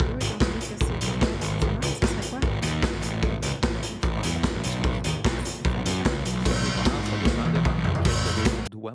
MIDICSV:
0, 0, Header, 1, 3, 480
1, 0, Start_track
1, 0, Tempo, 402685
1, 12, Time_signature, 4, 2, 24, 8
1, 10342, End_track
2, 0, Start_track
2, 0, Title_t, "Picked electric bass"
2, 0, Program_c, 0, 34
2, 247, Note_on_c, 0, 32, 97
2, 341, Note_off_c, 0, 32, 0
2, 480, Note_on_c, 0, 28, 83
2, 669, Note_off_c, 0, 28, 0
2, 962, Note_on_c, 0, 28, 83
2, 1150, Note_off_c, 0, 28, 0
2, 1215, Note_on_c, 0, 35, 80
2, 1490, Note_off_c, 0, 35, 0
2, 1575, Note_on_c, 0, 31, 75
2, 1666, Note_off_c, 0, 31, 0
2, 1689, Note_on_c, 0, 32, 96
2, 2059, Note_off_c, 0, 32, 0
2, 2163, Note_on_c, 0, 37, 92
2, 2259, Note_off_c, 0, 37, 0
2, 2407, Note_on_c, 0, 32, 86
2, 2593, Note_off_c, 0, 32, 0
2, 2890, Note_on_c, 0, 32, 88
2, 3075, Note_off_c, 0, 32, 0
2, 3116, Note_on_c, 0, 39, 84
2, 3399, Note_off_c, 0, 39, 0
2, 3489, Note_on_c, 0, 32, 80
2, 3582, Note_off_c, 0, 32, 0
2, 3600, Note_on_c, 0, 33, 94
2, 3974, Note_off_c, 0, 33, 0
2, 4083, Note_on_c, 0, 37, 96
2, 4178, Note_off_c, 0, 37, 0
2, 4326, Note_on_c, 0, 33, 95
2, 4513, Note_off_c, 0, 33, 0
2, 4808, Note_on_c, 0, 33, 91
2, 4994, Note_off_c, 0, 33, 0
2, 5061, Note_on_c, 0, 40, 93
2, 5335, Note_off_c, 0, 40, 0
2, 5424, Note_on_c, 0, 33, 83
2, 5512, Note_off_c, 0, 33, 0
2, 5539, Note_on_c, 0, 35, 98
2, 5906, Note_off_c, 0, 35, 0
2, 6025, Note_on_c, 0, 39, 100
2, 6113, Note_off_c, 0, 39, 0
2, 6252, Note_on_c, 0, 35, 99
2, 6437, Note_off_c, 0, 35, 0
2, 6739, Note_on_c, 0, 35, 85
2, 6921, Note_off_c, 0, 35, 0
2, 6979, Note_on_c, 0, 42, 94
2, 7162, Note_off_c, 0, 42, 0
2, 7217, Note_on_c, 0, 37, 92
2, 7432, Note_off_c, 0, 37, 0
2, 7453, Note_on_c, 0, 35, 83
2, 7669, Note_off_c, 0, 35, 0
2, 7695, Note_on_c, 0, 35, 100
2, 7971, Note_off_c, 0, 35, 0
2, 8041, Note_on_c, 0, 35, 101
2, 8138, Note_off_c, 0, 35, 0
2, 8171, Note_on_c, 0, 35, 86
2, 8264, Note_off_c, 0, 35, 0
2, 8299, Note_on_c, 0, 44, 85
2, 8645, Note_off_c, 0, 44, 0
2, 8645, Note_on_c, 0, 39, 83
2, 8833, Note_off_c, 0, 39, 0
2, 8996, Note_on_c, 0, 35, 93
2, 9187, Note_off_c, 0, 35, 0
2, 9239, Note_on_c, 0, 35, 90
2, 9429, Note_off_c, 0, 35, 0
2, 9597, Note_on_c, 0, 33, 99
2, 9879, Note_off_c, 0, 33, 0
2, 9967, Note_on_c, 0, 45, 95
2, 10153, Note_off_c, 0, 45, 0
2, 10342, End_track
3, 0, Start_track
3, 0, Title_t, "Drums"
3, 245, Note_on_c, 9, 42, 92
3, 364, Note_off_c, 9, 42, 0
3, 481, Note_on_c, 9, 36, 115
3, 496, Note_on_c, 9, 38, 103
3, 601, Note_off_c, 9, 36, 0
3, 615, Note_off_c, 9, 38, 0
3, 725, Note_on_c, 9, 42, 81
3, 844, Note_off_c, 9, 42, 0
3, 962, Note_on_c, 9, 36, 106
3, 1082, Note_off_c, 9, 36, 0
3, 1203, Note_on_c, 9, 42, 86
3, 1322, Note_off_c, 9, 42, 0
3, 1446, Note_on_c, 9, 36, 103
3, 1462, Note_on_c, 9, 38, 98
3, 1565, Note_off_c, 9, 36, 0
3, 1582, Note_off_c, 9, 38, 0
3, 1684, Note_on_c, 9, 42, 86
3, 1803, Note_off_c, 9, 42, 0
3, 1928, Note_on_c, 9, 36, 108
3, 2047, Note_off_c, 9, 36, 0
3, 2173, Note_on_c, 9, 42, 101
3, 2292, Note_off_c, 9, 42, 0
3, 2409, Note_on_c, 9, 36, 114
3, 2429, Note_on_c, 9, 38, 115
3, 2528, Note_off_c, 9, 36, 0
3, 2549, Note_off_c, 9, 38, 0
3, 2644, Note_on_c, 9, 42, 79
3, 2764, Note_off_c, 9, 42, 0
3, 2888, Note_on_c, 9, 36, 114
3, 3007, Note_off_c, 9, 36, 0
3, 3127, Note_on_c, 9, 42, 90
3, 3247, Note_off_c, 9, 42, 0
3, 3367, Note_on_c, 9, 36, 109
3, 3384, Note_on_c, 9, 38, 101
3, 3486, Note_off_c, 9, 36, 0
3, 3503, Note_off_c, 9, 38, 0
3, 3605, Note_on_c, 9, 42, 76
3, 3724, Note_off_c, 9, 42, 0
3, 3846, Note_on_c, 9, 36, 102
3, 3965, Note_off_c, 9, 36, 0
3, 4082, Note_on_c, 9, 42, 88
3, 4201, Note_off_c, 9, 42, 0
3, 4324, Note_on_c, 9, 36, 121
3, 4332, Note_on_c, 9, 38, 116
3, 4443, Note_off_c, 9, 36, 0
3, 4451, Note_off_c, 9, 38, 0
3, 4561, Note_on_c, 9, 42, 81
3, 4681, Note_off_c, 9, 42, 0
3, 4804, Note_on_c, 9, 36, 106
3, 4924, Note_off_c, 9, 36, 0
3, 5043, Note_on_c, 9, 42, 92
3, 5162, Note_off_c, 9, 42, 0
3, 5285, Note_on_c, 9, 36, 101
3, 5292, Note_on_c, 9, 38, 105
3, 5404, Note_off_c, 9, 36, 0
3, 5411, Note_off_c, 9, 38, 0
3, 5526, Note_on_c, 9, 42, 92
3, 5646, Note_off_c, 9, 42, 0
3, 5769, Note_on_c, 9, 36, 114
3, 5888, Note_off_c, 9, 36, 0
3, 6009, Note_on_c, 9, 42, 93
3, 6128, Note_off_c, 9, 42, 0
3, 6252, Note_on_c, 9, 36, 116
3, 6273, Note_on_c, 9, 38, 115
3, 6371, Note_off_c, 9, 36, 0
3, 6392, Note_off_c, 9, 38, 0
3, 6498, Note_on_c, 9, 42, 86
3, 6618, Note_off_c, 9, 42, 0
3, 6733, Note_on_c, 9, 36, 118
3, 6852, Note_off_c, 9, 36, 0
3, 6981, Note_on_c, 9, 42, 93
3, 7100, Note_off_c, 9, 42, 0
3, 7212, Note_on_c, 9, 36, 101
3, 7224, Note_on_c, 9, 38, 110
3, 7331, Note_off_c, 9, 36, 0
3, 7343, Note_off_c, 9, 38, 0
3, 7454, Note_on_c, 9, 42, 86
3, 7573, Note_off_c, 9, 42, 0
3, 7693, Note_on_c, 9, 36, 102
3, 7694, Note_on_c, 9, 49, 114
3, 7812, Note_off_c, 9, 36, 0
3, 7813, Note_off_c, 9, 49, 0
3, 7932, Note_on_c, 9, 51, 68
3, 8052, Note_off_c, 9, 51, 0
3, 8169, Note_on_c, 9, 36, 119
3, 8169, Note_on_c, 9, 51, 104
3, 8184, Note_on_c, 9, 38, 120
3, 8289, Note_off_c, 9, 36, 0
3, 8289, Note_off_c, 9, 51, 0
3, 8303, Note_off_c, 9, 38, 0
3, 8411, Note_on_c, 9, 51, 69
3, 8530, Note_off_c, 9, 51, 0
3, 8646, Note_on_c, 9, 36, 119
3, 8661, Note_on_c, 9, 38, 72
3, 8765, Note_off_c, 9, 36, 0
3, 8780, Note_off_c, 9, 38, 0
3, 8884, Note_on_c, 9, 48, 70
3, 9001, Note_off_c, 9, 48, 0
3, 9001, Note_on_c, 9, 48, 72
3, 9120, Note_off_c, 9, 48, 0
3, 9121, Note_on_c, 9, 47, 91
3, 9122, Note_on_c, 9, 36, 109
3, 9240, Note_off_c, 9, 47, 0
3, 9241, Note_off_c, 9, 36, 0
3, 9349, Note_on_c, 9, 43, 98
3, 9468, Note_off_c, 9, 43, 0
3, 9476, Note_on_c, 9, 43, 101
3, 9593, Note_on_c, 9, 49, 118
3, 9595, Note_off_c, 9, 43, 0
3, 9598, Note_on_c, 9, 36, 103
3, 9712, Note_off_c, 9, 49, 0
3, 9717, Note_off_c, 9, 36, 0
3, 9718, Note_on_c, 9, 42, 48
3, 9838, Note_off_c, 9, 42, 0
3, 9843, Note_on_c, 9, 42, 85
3, 9957, Note_off_c, 9, 42, 0
3, 9957, Note_on_c, 9, 42, 46
3, 10072, Note_off_c, 9, 42, 0
3, 10072, Note_on_c, 9, 42, 108
3, 10076, Note_on_c, 9, 36, 124
3, 10086, Note_on_c, 9, 38, 117
3, 10191, Note_off_c, 9, 42, 0
3, 10195, Note_off_c, 9, 36, 0
3, 10206, Note_off_c, 9, 38, 0
3, 10342, End_track
0, 0, End_of_file